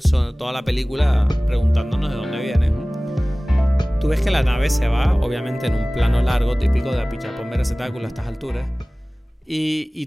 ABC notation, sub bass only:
X:1
M:4/4
L:1/8
Q:"Swing 16ths" 1/4=96
K:Dm
V:1 name="Sub bass" clef=bass
D,, z2 C,, A,,, D,, z2 | D,, z2 C,, A,,,4 | C,, z2 B,,, G,,, C,, z2 | C,, z2 B,,, G,,,4 |]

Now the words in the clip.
son- toda la película preguntándonos de dónde viene. Tú ves que la nave se va, obviamente, en un plano largo, típico de Apichapón Veracetáculo a estas alturas. Y, y